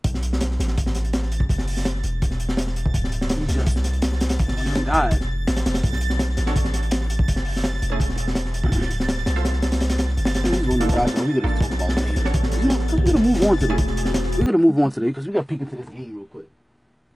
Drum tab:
HH |x-x-x-x-x-xxx-x-|x-o-x-x-x-x-x-x-|x-x-x-x-x-xxx-xx|x-o-x-x-x---xxxx|
SD |-o-ooooo-oo-oo--|-o-ooo---o-ooo--|-o-ooooo-oo-oooo|-o-ooo---o--oooo|
BD |o-------o------o|o-------o------o|o-------o-------|o-------o-------|

HH |x-x-x-x-x-xxx-x-|x-o-x-x-x-x-x-x-|x-x-x-x-x-xxxxx-|xxxxx-xxx-xx----|
SD |-o-ooooo-oo-oo--|-o-ooo---o-ooo--|-o-ooooooooooooo|-ooooo-o-ooo----|
BD |o-------o------o|o-------o------o|o---------------|--------o-------|

HH |x-x-x-x-x-xxx-x-|x-o-x-x-x-x-x-x-|
SD |-o-ooooo-oo-oo--|-o-ooo---o-ooo--|
BD |o-------o------o|o-------o------o|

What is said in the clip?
He's just one of them guys. and he's one of them guys that we gotta talk about later. Cause you know, because we gotta move on today. We gotta move on today because we gotta peek into this game real quick.